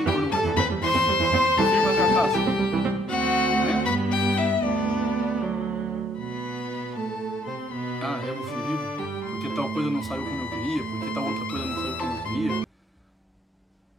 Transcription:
0.06 0.12 E2 loud
0.06 0.11 E3 loud
0.06 0.31 G4 medium
0.06 0.15 G5 loud
0.32 0.37 E2 medium
0.32 0.38 G3 medium
0.32 0.57 A4 loud
0.32 0.40 A5 loud
0.44 0.49 E2 loud
0.44 0.51 E3 loud
0.56 0.62 E2 medium
0.56 0.63 C4 medium
0.56 0.67 B4 loud
0.56 0.64 B5 loud
0.69 0.74 E2 medium
0.69 0.76 G3 medium
0.81 0.86 E2 loud
0.81 0.88 E3 loud
0.81 1.59 C5 loud
0.81 1.60 C6 loud
0.94 0.99 E2 medium
0.94 1.00 C4 medium
1.07 1.12 E2 medium
1.07 1.13 G3 medium
1.19 1.25 E2 loud
1.19 1.25 E3 loud
1.32 1.38 E2 medium
1.32 1.38 C4 medium
1.57 1.63 C2 loud
1.57 1.64 E3 loud
1.57 2.36 A4 loud
1.57 2.35 A5 loud
1.84 1.89 C2 medium
1.84 1.89 G3 medium
1.96 2.01 C2 loud
1.96 2.02 E3 medium
2.08 2.14 C2 medium
2.08 2.15 C4 medium
2.21 2.26 C2 medium
2.21 2.27 G3 medium
2.34 2.39 C2 loud
2.34 2.39 E3 loud
2.34 2.85 G4 loud
2.34 2.85 G5 loud
2.46 2.52 C2 medium
2.46 2.52 C4 medium
2.59 2.65 C2 medium
2.59 2.64 G3 medium
2.72 2.77 C2 loud
2.72 2.77 E3 loud
2.84 2.91 C2 medium
2.84 2.90 C4 medium
3.09 3.89 D2 medium
3.09 3.87 C4 medium
3.09 3.82 F#4 loud
3.09 3.82 F#5 loud
3.85 4.62 G2 medium
3.85 4.63 B3 medium
3.85 3.93 B4 loud
3.85 3.94 B5 loud
4.11 4.36 G4 medium
4.11 4.39 G5 loud
4.37 4.45 E4 medium
4.37 4.64 E5 loud
4.63 5.96 D2 medium
4.63 5.43 B3 medium
4.63 5.40 D4 medium
4.63 5.41 D5 medium
5.42 5.99 F#3 medium
6.18 6.97 B2 medium
6.18 6.98 B3 medium
6.18 6.97 B4 medium
6.18 6.91 B5 medium
6.95 7.46 A2 medium
6.95 7.49 A3 medium
6.95 7.46 A4 medium
6.95 7.44 A5 medium
7.45 7.54 C3 medium
7.45 7.71 C4 medium
7.45 7.55 C5 medium
7.45 7.73 C6 medium
7.71 8.24 B2 medium
7.71 8.22 B3 medium
7.71 8.24 B4 medium
7.71 8.24 B5 medium
8.22 8.50 C3 medium
8.22 8.30 C4 medium
8.22 8.49 C5 medium
8.22 8.49 C6 medium
8.47 9.02 D3 medium
8.47 9.00 D4 medium
8.47 8.98 D5 medium
8.47 9.00 D6 medium
8.98 9.25 G2 medium
8.98 9.25 G3 medium
8.98 9.06 G4 medium
8.98 9.23 G5 medium
9.24 9.89 A2 medium
9.24 9.92 C6 medium
9.49 9.58 E4 medium
9.49 9.57 C5 soft
9.74 9.83 E4 soft
9.74 9.82 C5 medium
9.94 10.03 C6 medium
10.01 10.64 E2 medium
10.01 10.77 B5 medium
10.25 10.33 E4 soft
10.25 10.33 D5 soft
10.51 10.59 E4 medium
10.51 10.59 D5 medium
10.76 11.39 A2 medium
10.76 11.51 C6 medium
11.00 11.09 E4 medium
11.00 11.08 C5 medium
11.25 11.33 E4 medium
11.25 11.34 C5 medium
11.49 12.14 E2 medium
11.49 12.01 E6 medium
11.76 11.84 E4 medium
11.76 11.84 C5 medium
11.99 12.09 E4 medium
11.99 12.07 C5 medium
11.99 12.25 A5 medium
12.25 12.64 A2 medium
12.25 12.33 C6 medium
12.49 12.58 F#4 medium
12.49 12.57 C5 medium
12.49 12.62 C6 loud

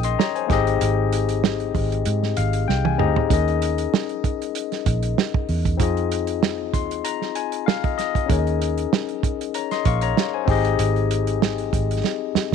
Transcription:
0.00 0.15 A#1 medium
0.00 0.44 C#4 medium
0.00 0.45 D#4 medium
0.00 0.46 G#4 medium
0.00 0.47 A#4 medium
0.00 0.05 D#5 medium
0.00 0.51 G5 medium
0.00 0.52 D#6 medium
0.00 closed hi-hat medium
0.04 0.18 D#5 medium
0.04 0.18 C6 medium
0.19 0.35 C#5 medium
0.19 0.35 A#5 medium
0.19 snare medium
0.35 0.65 C5 medium
0.35 0.65 G#5 medium
0.35 closed hi-hat soft
0.47 0.78 G#1 loud
0.47 0.55 A#3 medium
0.47 2.95 D#4 medium
0.47 2.95 G4 medium
0.47 kick loud
0.47 snare soft
0.47 closed hi-hat medium
0.51 2.96 C4 medium
0.51 2.96 G#4 medium
0.51 2.97 D#5 medium
0.67 closed hi-hat soft
0.81 1.71 G#1 loud
0.81 closed hi-hat medium
1.13 closed hi-hat medium
1.29 closed hi-hat soft
1.44 snare loud
1.60 closed hi-hat soft
1.75 2.02 G#1 medium
1.75 kick medium
1.75 open hi-hat soft
1.92 closed hi-hat soft
2.05 2.34 G#2 loud
2.05 closed hi-hat medium
2.23 snare soft
2.37 2.65 G#1 medium
2.37 2.66 F5 medium
2.37 closed hi-hat medium
2.53 closed hi-hat medium
2.68 2.96 C2 medium
2.68 2.84 G5 medium
2.68 snare soft
2.85 2.98 G#5 medium
2.85 high tom medium
2.98 3.15 D2 medium
2.98 3.30 C4 medium
2.98 3.28 D#4 medium
2.98 3.30 G4 medium
2.98 3.29 G#4 medium
2.98 3.31 D#5 medium
2.98 3.28 A#5 medium
2.98 mid tom medium
3.16 floor tom medium
3.28 3.86 D#2 loud
3.28 5.75 C#4 medium
3.28 5.75 D#4 medium
3.28 5.76 G#4 soft
3.28 kick loud
3.28 closed hi-hat loud
3.32 5.77 A#4 medium
3.32 5.77 D#5 medium
3.48 closed hi-hat soft
3.62 closed hi-hat medium
3.78 closed hi-hat medium
3.94 snare loud
4.09 closed hi-hat soft
4.24 kick medium
4.24 closed hi-hat medium
4.42 closed hi-hat medium
4.55 closed hi-hat medium
4.72 snare soft
4.72 closed hi-hat soft
4.86 5.14 A#1 medium
4.86 kick medium
4.86 closed hi-hat medium
5.03 closed hi-hat medium
5.18 snare medium
5.34 kick loud
5.49 5.80 E2 medium
5.49 open hi-hat soft
5.65 kick medium
5.65 closed hi-hat medium
5.77 6.74 F2 loud
5.77 8.24 C4 medium
5.77 8.25 D#4 medium
5.77 8.26 F4 medium
5.77 8.26 G#4 medium
5.77 kick loud
5.77 closed hi-hat medium
5.83 7.83 D#5 medium
5.97 closed hi-hat soft
6.12 closed hi-hat medium
6.27 closed hi-hat medium
6.43 snare loud
6.74 7.01 D#2 loud
6.74 7.03 C6 medium
6.74 kick medium
6.74 closed hi-hat medium
6.91 closed hi-hat medium
7.04 7.34 A#5 medium
7.04 closed hi-hat loud
7.22 snare soft
7.35 7.65 G#5 medium
7.35 closed hi-hat medium
7.52 closed hi-hat medium
7.66 7.82 F5 medium
7.66 snare loud
7.84 7.96 D#5 medium
7.84 kick loud
7.84 closed hi-hat soft
7.98 8.27 D#5 medium
7.98 snare soft
7.98 closed hi-hat medium
8.15 kick medium
8.15 closed hi-hat medium
8.26 8.85 D#2 loud
8.26 10.42 C#4 medium
8.26 10.43 D#4 medium
8.26 10.43 G#4 medium
8.26 kick loud
8.26 closed hi-hat loud
8.31 10.44 A#4 medium
8.31 8.38 C#5 medium
8.39 9.56 D#5 medium
8.47 closed hi-hat soft
8.62 closed hi-hat medium
8.78 closed hi-hat medium
8.93 snare loud
9.09 closed hi-hat soft
9.23 kick loud
9.23 closed hi-hat medium
9.41 closed hi-hat medium
9.54 9.71 C#5 medium
9.54 9.70 A#5 medium
9.54 closed hi-hat medium
9.71 9.85 D#5 medium
9.71 9.85 C6 medium
9.71 snare soft
9.71 closed hi-hat soft
9.85 10.13 A#1 medium
9.85 10.02 F5 medium
9.85 10.02 C#6 medium
9.85 kick loud
9.85 closed hi-hat medium
10.01 10.32 C#5 medium
10.01 10.32 A#5 medium
10.01 closed hi-hat medium
10.17 snare medium
10.34 10.64 C5 medium
10.34 10.63 G#5 medium
10.45 10.75 G#1 medium
10.45 12.54 C4 medium
10.45 12.54 D#4 medium
10.45 12.54 G4 medium
10.45 kick loud
10.45 open hi-hat medium
10.49 12.54 G#4 medium
10.49 12.54 D#5 loud
10.65 closed hi-hat soft
10.79 11.69 G#1 loud
10.79 closed hi-hat loud
10.96 closed hi-hat soft
11.11 closed hi-hat medium
11.27 closed hi-hat medium
11.42 snare loud
11.58 closed hi-hat soft
11.73 12.01 G#1 medium
11.73 kick medium
11.73 closed hi-hat medium
11.91 closed hi-hat medium
12.04 snare medium
12.35 muted fingered electric bass stroke soft
12.35 snare medium

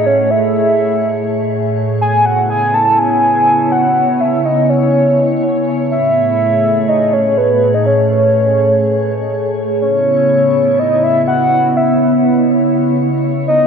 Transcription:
0.00 1.97 A2 medium
0.00 1.97 A3 medium
0.00 1.97 G#4 medium
0.00 9.77 C#5 loud
0.06 0.32 C#5 loud
0.30 1.77 E5 loud
2.01 5.87 C#3 medium
2.01 5.87 B3 medium
2.01 5.87 E4 medium
2.01 2.27 G#5 loud
2.25 2.49 F#5 loud
2.50 2.75 G#5 loud
2.74 3.00 A5 loud
2.98 3.73 G#5 loud
3.72 4.22 F#5 loud
4.21 4.47 E5 loud
4.45 4.71 D#5 medium
4.70 5.43 C#5 medium
5.91 9.77 A2 medium
5.91 9.77 A3 medium
5.91 9.77 G#4 medium
5.91 6.90 E5 loud
6.89 7.15 D#5 loud
7.13 7.39 C#5 loud
7.38 7.76 B4 loud
7.74 7.86 D#5 loud
7.86 9.29 C#5 loud
9.81 13.67 C#3 medium
9.81 13.67 B3 medium
9.81 13.67 E4 medium
9.81 10.81 C#5 medium
9.81 13.67 C#5 loud
10.79 11.05 D#5 loud
11.03 11.27 E5 loud
11.28 11.78 F#5 loud
11.77 12.25 E5 loud
13.47 13.67 D#5 medium

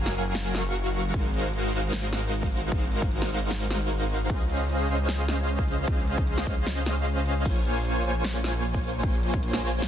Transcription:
0.00 0.13 F#1 loud
0.00 0.13 F#3 medium
0.00 0.13 F#4 medium
0.00 0.13 A#4 medium
0.00 0.13 F5 medium
0.00 0.13 G#5 loud
0.06 snare medium
0.15 0.53 F#1 medium
0.15 0.53 F#3 loud
0.15 0.53 F#4 medium
0.15 0.53 A#4 medium
0.15 0.53 F5 medium
0.15 0.53 G#5 loud
0.15 closed hi-hat medium
0.35 snare loud
0.35 closed hi-hat medium
0.55 1.12 F#1 medium
0.55 1.12 F#3 medium
0.55 1.12 F#4 medium
0.55 1.12 A#4 medium
0.55 1.12 F5 medium
0.55 1.12 C#6 loud
0.55 snare medium
0.55 closed hi-hat medium
0.74 closed hi-hat medium
0.94 closed hi-hat medium
1.00 closed hi-hat medium
1.14 1.71 G#1 loud
1.14 1.71 G#3 medium
1.14 1.71 D#4 medium
1.14 1.71 F#4 medium
1.14 1.71 A#4 medium
1.14 1.71 C5 medium
1.14 1.71 F5 medium
1.14 kick loud
1.14 closed hi-hat medium
1.34 closed hi-hat medium
1.53 closed hi-hat medium
1.73 2.70 G#1 loud
1.73 2.70 G#3 loud
1.73 2.70 D#4 medium
1.73 2.70 F#4 medium
1.73 2.70 A#4 medium
1.73 2.70 C5 medium
1.73 2.70 F5 loud
1.73 closed hi-hat medium
1.93 snare loud
1.93 closed hi-hat medium
2.13 snare medium
2.13 closed hi-hat medium
2.32 closed hi-hat medium
2.43 kick medium
2.52 closed hi-hat soft
2.57 closed hi-hat medium
2.72 3.29 G#1 loud
2.72 3.29 G#3 medium
2.72 3.29 D#4 medium
2.72 3.29 F#4 medium
2.72 3.29 C5 medium
2.72 3.29 F5 loud
2.72 kick loud
2.72 closed hi-hat medium
2.92 closed hi-hat medium
3.02 kick loud
3.11 closed hi-hat medium
3.22 snare medium
3.31 4.28 G#1 medium
3.31 4.28 G#3 loud
3.31 4.28 D#4 medium
3.31 4.28 F#4 medium
3.31 4.28 A#4 medium
3.31 4.28 C5 medium
3.31 4.28 F5 loud
3.31 closed hi-hat medium
3.51 snare loud
3.51 closed hi-hat medium
3.71 snare medium
3.71 closed hi-hat medium
3.90 closed hi-hat medium
4.10 closed hi-hat soft
4.15 closed hi-hat medium
4.30 4.87 C#2 loud
4.30 4.87 C#4 medium
4.30 4.87 G#4 medium
4.30 4.87 C5 medium
4.30 4.87 D#5 medium
4.30 kick loud
4.30 closed hi-hat medium
4.49 closed hi-hat medium
4.69 closed hi-hat medium
4.89 5.86 C#2 loud
4.89 5.85 C#4 loud
4.89 5.85 G#4 medium
4.89 5.85 C5 medium
4.89 5.85 D#5 medium
4.89 5.85 F5 loud
4.89 closed hi-hat medium
5.09 snare loud
5.09 closed hi-hat medium
5.28 snare medium
5.28 closed hi-hat medium
5.48 closed hi-hat medium
5.59 kick medium
5.68 closed hi-hat soft
5.73 closed hi-hat medium
5.88 6.45 C#2 loud
5.88 6.45 C#4 medium
5.88 6.45 G#4 medium
5.88 6.45 C5 medium
5.88 6.45 D#5 medium
5.88 6.45 F5 medium
5.88 kick loud
5.88 closed hi-hat medium
6.07 closed hi-hat medium
6.18 kick loud
6.27 closed hi-hat medium
6.38 snare medium
6.47 7.47 C#2 loud
6.47 7.43 C#4 loud
6.47 7.43 G#4 medium
6.47 7.43 C5 medium
6.47 7.43 D#5 medium
6.47 7.43 F5 loud
6.47 kick medium
6.47 closed hi-hat medium
6.67 snare loud
6.67 closed hi-hat medium
6.86 snare medium
6.86 closed hi-hat medium
7.06 closed hi-hat medium
7.26 closed hi-hat medium
7.31 closed hi-hat medium
7.45 8.03 A#1 loud
7.45 8.03 A#3 medium
7.45 8.03 F4 medium
7.45 8.03 C5 medium
7.45 8.03 C#5 medium
7.45 8.03 G#5 loud
7.45 kick loud
7.45 closed hi-hat medium
7.45 crash medium
7.65 closed hi-hat medium
7.85 closed hi-hat medium
8.05 9.02 A#1 medium
8.05 9.01 A#3 loud
8.05 9.01 F4 medium
8.05 9.01 C5 medium
8.05 9.01 C#5 medium
8.05 9.01 G#5 loud
8.05 closed hi-hat medium
8.24 snare loud
8.24 closed hi-hat medium
8.44 snare medium
8.44 closed hi-hat medium
8.64 closed hi-hat medium
8.74 kick medium
8.84 closed hi-hat medium
8.89 closed hi-hat medium
9.03 9.61 A#1 loud
9.03 9.60 A#3 medium
9.03 9.60 F4 medium
9.03 9.60 C5 medium
9.03 9.60 C#5 medium
9.03 9.60 G#5 medium
9.03 kick loud
9.03 closed hi-hat medium
9.23 closed hi-hat medium
9.34 kick loud
9.43 closed hi-hat medium
9.53 snare medium
9.63 9.87 A#1 medium
9.63 9.87 A#3 loud
9.63 9.87 F4 medium
9.63 9.87 C5 medium
9.63 9.87 C#5 medium
9.63 9.87 G#5 loud
9.63 closed hi-hat medium
9.82 snare loud
9.82 closed hi-hat medium

